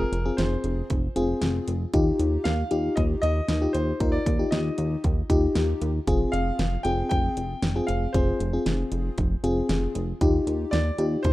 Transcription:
Already playing: fm electric piano C4 F4 G#4
0.00 grand piano A#4
0.12 analog synth bass F1, closed hi-hat
0.25 fm electric piano C4 F4 G#4
0.37 analog synth bass F1, grand piano C5, snare, closed hi-hat
0.64 analog synth bass F1, closed hi-hat
0.90 analog synth bass F1, kick, closed hi-hat
1.16 analog synth bass F1, fm electric piano C4 F4 G#4, closed hi-hat
1.42 analog synth bass F1, snare, closed hi-hat
1.68 analog synth bass F1, closed hi-hat
1.94 analog synth bass D#2, fm electric piano D#4 F4 G4, kick, closed hi-hat
2.19 analog synth bass D#2, closed hi-hat
2.44 analog synth bass D#2, grand piano F5, snare, closed hi-hat
2.71 analog synth bass D#2, fm electric piano D#4 F4 G4, closed hi-hat
2.96 analog synth bass D#2, grand piano D#5, kick, closed hi-hat
3.22 analog synth bass D#2, grand piano D#5, closed hi-hat
3.48 analog synth bass D#2, snare, closed hi-hat
3.62 fm electric piano D#4 F4 G4
3.73 analog synth bass D#2, grand piano C5, closed hi-hat
4.00 analog synth bass D#2, fm electric piano D#4 F4 A#4, kick, closed hi-hat
4.12 grand piano D5
4.26 analog synth bass D#2, kick, closed hi-hat
4.39 fm electric piano D#4 F4 G4
4.51 analog synth bass D#2, grand piano D#5, snare, closed hi-hat
4.78 analog synth bass D#2, closed hi-hat
5.04 analog synth bass D#2, kick, closed hi-hat
5.30 analog synth bass D#2, fm electric piano D#4 F4 G4, kick, closed hi-hat
5.55 analog synth bass D#2, snare, closed hi-hat
5.82 analog synth bass D#2, closed hi-hat
6.07 analog synth bass F1, fm electric piano C4 F4 G#4, kick, closed hi-hat
6.32 analog synth bass F1, grand piano F5, closed hi-hat
6.59 analog synth bass F1, snare, closed hi-hat
6.83 analog synth bass F1, fm electric piano C4 F4 G#4, grand piano G5, closed hi-hat
7.09 analog synth bass F1, grand piano G5, kick, closed hi-hat
7.37 analog synth bass F1, closed hi-hat
7.62 analog synth bass F1, snare, closed hi-hat
7.76 fm electric piano C4 F4 G#4
7.87 analog synth bass F1, grand piano F5, closed hi-hat
8.13 analog synth bass F1, fm electric piano C4 F4 G#4, grand piano C5, kick, closed hi-hat
8.40 analog synth bass F1, closed hi-hat
8.53 fm electric piano C4 F4 G#4
8.66 analog synth bass F1, snare, closed hi-hat
8.92 analog synth bass F1, closed hi-hat
9.18 analog synth bass F1, kick, closed hi-hat
9.44 analog synth bass F1, fm electric piano C4 F4 G#4, closed hi-hat
9.69 analog synth bass F1, snare, closed hi-hat
9.95 analog synth bass F1, closed hi-hat
10.21 analog synth bass D#2, fm electric piano D#4 F4 G4, kick, closed hi-hat
10.47 analog synth bass D#2, closed hi-hat
10.71 analog synth bass D#2, grand piano D5, snare, closed hi-hat
10.98 analog synth bass D#2, fm electric piano D#4 F4 G4, closed hi-hat
11.23 analog synth bass D#2, grand piano C5, kick, closed hi-hat

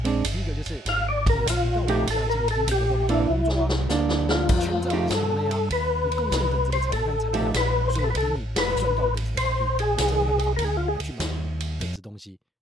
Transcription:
Already playing: tonewheel organ A#1
0.04 hollow-body jazz guitar G#3 C4 D4, ride
0.24 tonewheel organ G1, kick, hi-hat pedal, ride
0.66 tonewheel organ G1, ride
0.85 tonewheel organ G#1 F5, kick, snare, ride
1.09 tonewheel organ D5
1.26 tonewheel organ A#4, kick, ride
1.46 tonewheel organ A#1 F4, kick, hi-hat pedal, ride
1.87 hollow-body jazz guitar F3 A3 D#4 G4, tonewheel organ G4, ride
2.07 tonewheel organ A1 A4, kick, ride
2.29 tonewheel organ A#4
2.48 tonewheel organ A4, ride
2.67 tonewheel organ A#1, kick, hi-hat pedal, ride
2.71 tonewheel organ G4
3.09 hollow-body jazz guitar E3 A#3 D4, tonewheel organ E4, ride
3.29 tonewheel organ C2
3.49 snare
3.69 snare
3.89 tonewheel organ D2, hollow-body jazz guitar A#3 D4, snare, hi-hat pedal
4.09 snare
4.29 tonewheel organ F4, snare
4.49 tonewheel organ F2, kick, crash
4.90 hollow-body jazz guitar F3 A3 D#4 G4, ride
5.10 tonewheel organ G2 A4, kick, snare, hi-hat pedal, ride
5.51 ride
5.70 tonewheel organ D#2 B4, kick, ride
6.12 ride
6.32 tonewheel organ C2, kick, snare, hi-hat pedal, ride
6.72 tonewheel organ C5, ride
6.92 tonewheel organ A1 A4, kick, ride
7.33 hollow-body jazz guitar F3 A3 D#4 G4, ride
7.54 tonewheel organ A#1 B4, kick, snare, hi-hat pedal, ride
7.88 tonewheel organ C5
7.95 tonewheel organ B4, ride
8.04 tonewheel organ A4
8.10 tonewheel organ B4
8.15 tonewheel organ C2 A4, kick, ride
8.35 tonewheel organ A1
8.55 tonewheel organ F1 B4, snare, ride
8.76 tonewheel organ A1, hi-hat pedal
9.17 ride
9.37 tonewheel organ A#1 C5, kick, ride
9.79 tonewheel organ G#4, ride
9.98 tonewheel organ C2, kick, snare, hi-hat pedal, ride
10.39 ride
10.56 tonewheel organ D2 A#4, kick, ride
10.65 tonewheel organ G#4
10.77 tonewheel organ F4
10.88 tonewheel organ G#4
11.00 tonewheel organ D2, ride
11.19 tonewheel organ D#2, kick, snare, hi-hat pedal, ride
11.60 ride
11.80 tonewheel organ F2, kick, ride

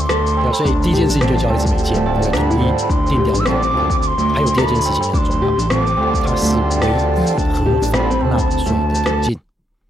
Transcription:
0.00 bansuri C6
0.09 analog synth bass D2, nylon-string guitar A4, cross-stick, shaker
0.27 shaker
0.37 tabla na
0.53 bansuri B5, tabla na, tabla tin, shaker
0.65 analog synth bass D2, nylon-string guitar D4, bansuri A5 B5, kick, shaker
0.81 tabla tin, shaker
0.93 nylon-string guitar G4, mid tom
1.09 analog synth bass A1, nylon-string guitar D4, shaker
1.20 harmonium D3 G3 C4 F4 A4, nylon-string guitar C4, cross-stick, mid tom, shaker
1.37 nylon-string guitar C4, tabla tin, shaker
1.48 analog synth bass D2, harmonium D3 F3 G3 C4, tabla na
1.52 harmonium A4
1.66 kick, tabla tin, shaker
1.78 shaker
1.93 analog synth bass D1, nylon-string guitar A3, shaker
2.06 nylon-string guitar D5, tabla na
2.23 shaker
2.33 analog synth bass D2, nylon-string guitar D4, bansuri A#5, cross-stick, shaker
2.44 bansuri B5
2.50 nylon-string guitar E4, shaker
2.62 nylon-string guitar C5, tabla ge
2.79 tabla na, shaker
2.90 analog synth bass D2, nylon-string guitar D4, bansuri C6, kick, shaker
3.06 tabla tin, shaker
3.18 nylon-string guitar G4, mid tom
3.34 analog synth bass A1, nylon-string guitar D4, shaker
3.40 bansuri E6
3.45 harmonium D3 G3 C4 F4 A4, nylon-string guitar C4, bansuri D6, cross-stick, mid tom, shaker
3.62 nylon-string guitar C4, tabla tin, shaker
3.73 analog synth bass D2, harmonium D3 G3 C4 F4 A4, tabla na
3.90 kick, tabla tin, shaker
4.02 bansuri D6, shaker
4.07 bansuri C6
4.18 analog synth bass D2, nylon-string guitar A3, tabla na, shaker
4.45 tabla tin, shaker
4.58 analog synth bass D2, nylon-string guitar A4, bansuri B5, cross-stick, shaker
4.75 shaker
4.86 tabla na
5.01 tabla na, tabla tin, shaker
5.14 analog synth bass D2, nylon-string guitar D4, bansuri D6, kick, shaker
5.18 bansuri C6
5.30 tabla tin, shaker
5.42 nylon-string guitar G4, mid tom
5.58 analog synth bass A1, nylon-string guitar D4, shaker
5.68 harmonium D3 G3 C4 F4 A4, nylon-string guitar C4, bansuri D6, cross-stick, mid tom, shaker
5.86 nylon-string guitar C4, tabla tin, shaker
5.95 analog synth bass D2, harmonium D3 G3 C4 F4, tabla na
5.99 harmonium A4
6.14 kick, tabla tin, shaker
6.26 bansuri C6, shaker
6.42 analog synth bass D2, nylon-string guitar A3, shaker
6.54 tabla na
6.71 shaker
6.82 analog synth bass D2, nylon-string guitar A4, bansuri G5, cross-stick, shaker
6.99 shaker
7.26 tabla na, shaker
7.38 analog synth bass D2, nylon-string guitar D4, bansuri A5, kick, shaker
7.53 tabla tin, shaker
7.66 nylon-string guitar G4, mid tom
7.82 analog synth bass A1, nylon-string guitar D4, shaker
7.93 harmonium D3 G3 C4 F4 A4, nylon-string guitar C4, bansuri B5, cross-stick, mid tom, shaker
8.10 nylon-string guitar C4, tabla tin, shaker
8.21 analog synth bass D2, bansuri A5, tabla na
8.38 kick, tabla tin, shaker
8.51 shaker
8.66 analog synth bass D2, nylon-string guitar A3, tabla na, shaker
8.94 tabla tin, shaker
9.06 analog synth bass D2, nylon-string guitar A4, cross-stick, shaker
9.23 shaker

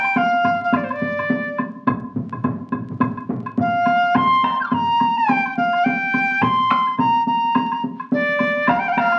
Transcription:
Already playing: dizi G5
0.04 high woodblock
0.16 dizi F5, taiko high, high woodblock
0.33 taiko high
0.44 taiko low-mid, taiko high, high woodblock
0.61 dizi F5, taiko high
0.73 dizi D5, taiko low-mid, taiko high, high woodblock
0.84 dizi C5
0.90 dizi D5, taiko high, high woodblock
1.02 taiko low-mid, taiko high
1.19 taiko low-mid, high woodblock
1.30 taiko high
1.47 taiko high
1.58 taiko high, high woodblock
1.76 taiko high
1.87 taiko, taiko low-mid, taiko mid, taiko high, high woodblock
2.04 taiko high
2.16 taiko low-mid, taiko mid, taiko high
2.32 taiko low-mid, taiko mid, taiko high, high woodblock
2.44 taiko low-mid, taiko mid, taiko high, high woodblock
2.61 taiko high
2.72 taiko, taiko low-mid, taiko mid, taiko high, high woodblock
2.90 taiko low-mid, taiko mid, taiko high
3.00 taiko, taiko low-mid, taiko mid, taiko high, high woodblock
3.17 taiko high, high woodblock
3.29 taiko low-mid, taiko mid, taiko high
3.46 high woodblock
3.58 dizi F5, taiko low-mid, taiko mid, taiko high
3.75 taiko high
3.86 taiko high, high woodblock
4.04 taiko high
4.15 dizi C6, taiko, taiko low-mid, taiko high, high woodblock
4.33 taiko high
4.43 taiko rim, taiko high
4.60 dizi F6 G6, taiko high, high woodblock
4.66 dizi C6 D6
4.71 dizi A#5, taiko low-mid, taiko high, high woodblock
4.89 taiko high
5.00 taiko high, high woodblock
5.18 dizi G5, taiko high
5.28 taiko high, high woodblock
5.46 taiko high, high woodblock
5.57 dizi F5, taiko high
5.73 high woodblock
5.84 dizi G5, taiko high
6.03 taiko high
6.14 taiko high, high woodblock
6.31 taiko high
6.42 dizi C6, taiko, taiko mid, taiko high, high woodblock
6.60 taiko high
6.71 taiko rim, taiko high
6.87 taiko high, high woodblock
6.98 dizi A#5, taiko mid, taiko high, high woodblock
7.16 taiko high
7.27 dizi A#5, taiko high
7.44 taiko high
7.55 taiko high, high woodblock
7.72 taiko high, high woodblock
7.84 taiko high
8.00 high woodblock
8.12 dizi D5, taiko high
8.29 taiko high
8.39 taiko high, high woodblock
8.57 taiko high
8.67 dizi F5, taiko rim, taiko, taiko high, high woodblock
8.79 dizi G5
8.85 dizi F5, taiko high
8.92 dizi G5
8.97 dizi F5, taiko rim, taiko high
9.12 taiko high, high woodblock

